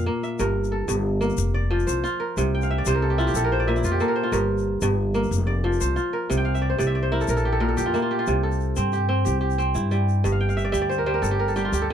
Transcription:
0.00 0.45 A#2 medium
0.00 0.44 D4 medium
0.00 0.89 F5 medium
0.00 0.50 G5 medium
0.06 0.78 A#3 medium
0.23 1.27 E5 medium
0.23 shaker soft
0.39 0.85 G1 medium
0.39 0.87 G2 medium
0.39 1.67 A#4 medium
0.39 shaker medium
0.64 shaker soft
0.72 1.27 A4 medium
0.88 1.34 G1 medium
0.88 1.43 G2 medium
0.88 shaker medium
1.21 3.08 A#3 medium
1.21 shaker soft
1.30 shaker soft
1.37 1.83 F1 loud
1.37 shaker medium
1.54 2.65 D5 medium
1.71 2.41 F3 medium
1.79 shaker soft
1.87 2.02 C2 medium
1.87 2.86 C5 medium
1.87 shaker medium
2.04 2.77 F4 medium
2.04 shaker soft
2.20 2.94 A#4 medium
2.37 2.82 C2 medium
2.37 2.86 C3 medium
2.37 shaker medium
2.54 3.48 G5 medium
2.62 3.24 F5 medium
2.62 shaker soft
2.71 3.24 E5 medium
2.78 3.59 D5 medium
2.86 3.31 C2 loud
2.86 3.40 C3 medium
2.86 3.52 C5 medium
2.86 shaker medium
2.95 3.42 A#4 medium
3.02 3.36 A4 medium
3.10 3.27 G4 medium
3.18 3.76 E4 medium
3.18 3.73 F4 medium
3.18 shaker soft
3.27 3.91 G4 medium
3.27 shaker soft
3.34 3.79 A#1 loud
3.34 3.74 A4 medium
3.34 shaker medium
3.44 4.07 A#4 medium
3.52 4.15 C5 medium
3.60 4.70 D5 medium
3.67 4.38 A#2 medium
3.67 3.90 E5 medium
3.76 4.29 E4 medium
3.76 shaker soft
3.84 3.99 F2 medium
3.84 4.23 F4 medium
3.84 shaker medium
3.92 5.33 G4 medium
4.00 5.14 A#3 medium
4.00 4.38 A4 medium
4.00 shaker soft
4.08 4.32 A#4 medium
4.16 5.34 C5 medium
4.23 5.75 F4 medium
4.32 4.78 G1 medium
4.32 4.81 G2 medium
4.32 5.60 A#4 medium
4.32 shaker medium
4.58 shaker soft
4.82 5.27 G1 loud
4.82 5.36 G2 medium
4.82 shaker medium
5.14 7.07 A#3 medium
5.14 shaker soft
5.23 shaker soft
5.31 5.76 F1 loud
5.31 shaker medium
5.47 6.58 D5 medium
5.64 6.35 F3 medium
5.73 shaker soft
5.81 5.96 C2 loud
5.81 6.69 C5 medium
5.81 shaker medium
5.96 6.61 F4 medium
5.96 shaker soft
6.13 7.11 A#4 medium
6.30 6.75 C2 medium
6.30 6.77 C3 medium
6.30 shaker medium
6.37 7.31 G5 medium
6.45 6.93 F5 medium
6.55 6.86 E5 medium
6.55 shaker soft
6.62 6.79 D5 medium
6.70 7.02 C5 medium
6.78 7.24 C2 loud
6.78 7.33 C3 medium
6.78 6.95 D5 medium
6.78 shaker medium
6.87 7.92 E5 medium
6.95 8.06 D5 medium
7.03 8.21 C5 medium
7.12 7.92 E4 medium
7.12 7.29 A#4 medium
7.21 7.36 A4 medium
7.21 shaker soft
7.28 7.74 A#1 medium
7.28 7.58 A#4 medium
7.28 shaker medium
7.37 7.52 A4 medium
7.37 shaker soft
7.45 7.77 G4 medium
7.52 7.68 A4 medium
7.60 8.32 A#2 medium
7.60 8.49 A#4 medium
7.69 8.00 A4 medium
7.77 7.93 F2 medium
7.77 8.10 G4 medium
7.77 shaker medium
7.86 8.02 F4 medium
7.94 8.49 A#3 medium
7.94 8.25 E4 medium
7.94 shaker soft
8.02 8.19 F4 medium
8.11 8.93 G4 medium
8.19 9.70 F4 medium
8.27 8.72 C2 medium
8.27 10.29 C3 medium
8.27 shaker soft
8.43 9.75 A4 medium
8.52 shaker soft
8.60 shaker soft
8.76 9.22 G2 loud
8.76 9.08 C4 medium
8.76 shaker soft
8.93 9.24 G4 medium
8.93 shaker soft
9.09 9.58 C4 medium
9.25 9.71 C2 loud
9.25 9.40 G4 medium
9.25 shaker medium
9.41 10.82 G4 medium
9.50 shaker soft
9.58 11.38 C4 medium
9.58 shaker soft
9.75 10.20 G2 medium
9.75 10.38 E4 medium
9.75 shaker medium
9.91 10.29 G3 medium
9.91 shaker soft
10.09 shaker soft
10.24 10.70 G1 medium
10.24 11.93 G2 medium
10.24 shaker soft
10.32 10.48 F5 medium
10.40 11.34 G5 medium
10.49 10.78 F5 medium
10.49 shaker soft
10.57 10.72 E5 medium
10.57 shaker soft
10.65 10.81 D5 medium
10.72 11.19 D2 loud
10.72 11.05 G3 medium
10.72 11.71 E5 medium
10.72 shaker medium
10.81 11.92 D5 medium
10.89 11.06 C5 medium
10.89 shaker soft
10.98 11.14 A#4 medium
11.06 11.55 G3 medium
11.06 11.93 C5 medium
11.14 11.39 A#4 medium
11.22 11.68 G1 loud
11.22 11.45 A4 medium
11.22 shaker medium
11.31 11.56 G4 medium
11.39 11.88 A#4 medium
11.48 11.81 A4 medium
11.48 shaker soft
11.56 11.93 G3 medium
11.56 11.73 G4 medium
11.56 shaker soft
11.65 11.93 F4 medium
11.72 11.93 D2 medium
11.72 11.90 G4 medium
11.72 shaker medium
11.82 11.93 A4 medium

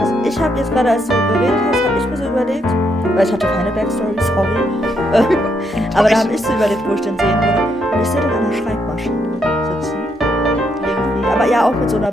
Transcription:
0.00 0.25 F#3 medium
0.00 0.25 G#3 medium
0.00 0.25 A#3 medium
0.00 0.26 C4 medium
0.00 0.33 G#5 loud
0.36 0.68 A#1 medium
0.72 0.98 A3 medium
0.72 0.98 A#3 soft
0.72 0.98 D4 medium
1.09 1.42 G2 medium
1.09 1.34 D5 loud
1.35 1.47 F4 medium
1.47 1.74 G#3 medium
1.47 1.74 B3 medium
1.47 1.74 F4 medium
1.47 1.74 G4 medium
1.47 1.72 G#4 medium
1.73 1.86 B4 loud
1.86 2.19 C2 medium
1.86 2.02 A#4 medium
2.25 2.51 A#3 medium
2.25 2.51 C4 medium
2.25 2.51 D#4 medium
2.64 2.98 F2 medium
2.64 2.98 A3 medium
3.04 3.30 F#3 medium
3.04 3.31 A3 medium
3.04 3.31 D#4 medium
3.04 3.31 F4 medium
3.41 3.76 A#1 medium
3.41 4.02 C5 medium
3.41 4.01 D#5 medium
3.81 4.07 G3 soft
3.81 4.07 A#3 soft
3.81 4.08 C4 soft
3.81 4.08 D4 medium
4.18 4.53 F1 medium
4.18 4.42 A#4 medium
4.18 4.41 D5 medium
4.43 4.57 A#4 medium
4.43 4.57 D5 medium
4.56 4.84 G3 soft
4.56 4.84 A#3 soft
4.56 4.84 C4 soft
4.56 4.84 D4 medium
4.56 4.63 G4 medium
4.56 4.62 C5 medium
4.83 4.89 A#4 medium
4.83 4.88 D5 medium
4.96 5.29 E2 medium
4.96 5.29 E3 medium
4.96 5.20 G4 medium
4.96 5.19 A#4 medium
5.20 5.33 A4 medium
5.20 5.34 C5 medium
5.34 5.60 G3 soft
5.34 5.61 D4 soft
5.34 5.61 E4 medium
5.34 5.68 A#4 medium
5.34 5.69 D5 medium
5.73 6.04 A1 medium
6.10 6.35 A3 medium
6.10 6.34 A#3 soft
6.10 6.34 C#4 soft
6.10 6.35 G4 medium
6.44 6.79 D2 medium
6.44 7.15 A4 medium
6.44 7.14 C5 medium
6.85 7.09 C4 medium
6.85 7.09 D4 soft
6.85 7.09 F4 medium
7.19 7.52 A1 medium
7.19 7.53 A2 medium
7.19 7.41 D5 medium
7.19 7.41 F5 loud
7.42 7.55 D5 medium
7.42 7.56 F5 loud
7.56 7.82 C4 medium
7.56 7.82 D4 soft
7.56 7.82 F4 medium
7.56 7.62 A4 medium
7.56 7.62 D5 medium
7.81 7.93 A4 medium
7.81 7.92 C5 medium
7.92 8.25 F2 medium
7.92 8.25 F3 medium
7.92 8.15 C5 medium
7.92 8.17 D#5 medium
8.17 8.29 A#4 medium
8.17 8.30 D5 medium
8.29 8.56 G#3 soft
8.29 8.56 A#3 soft
8.29 8.57 D#4 soft
8.29 8.57 F4 soft
8.29 8.56 G4 medium
8.29 8.65 G#4 soft
8.29 8.64 C5 medium
8.68 9.01 A#1 medium
9.05 9.32 G#3 soft
9.05 9.32 A#3 soft
9.05 9.32 C4 soft
9.05 9.32 D4 soft
9.05 9.32 G4 medium
9.42 9.78 D#2 medium
9.42 10.05 A#4 medium
9.42 10.03 D#5 medium
9.83 10.09 D4 medium
9.83 10.09 D#4 soft
9.83 10.09 G4 medium
10.20 10.54 A#1 medium
10.20 10.54 D3 medium
10.20 10.45 A#4 medium
10.20 10.44 D5 medium
10.45 10.52 A#4 medium
10.45 10.50 D5 medium
10.57 10.84 D4 soft
10.57 10.84 D#4 soft
10.57 10.85 G4 medium
10.57 10.64 C5 medium
10.83 10.96 A#4 medium
10.83 10.97 D5 medium
10.97 11.30 C2 medium
10.97 11.20 G4 medium
10.97 11.22 A#4 medium
11.23 11.35 A4 medium
11.23 11.36 C5 medium
11.36 11.61 A#3 medium
11.36 11.61 C4 soft
11.36 11.61 D4 soft
11.36 11.61 D#4 medium
11.36 11.70 A#4 medium
11.36 11.70 D5 medium
11.72 12.04 B1 medium
11.72 12.04 D#3 medium

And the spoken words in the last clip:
ist, ich habe jetzt gerade, als du geredet hast, habe ich mir so überlegt, weil ich hatte keine Backstory, sorry. Ähm, aber da habe ich so überlegt, wo ich den sehen würde. Und ich sehe den an der Schreibmaschine sitzen. Ja. Irgendwie. Aber ja, auch mit so einer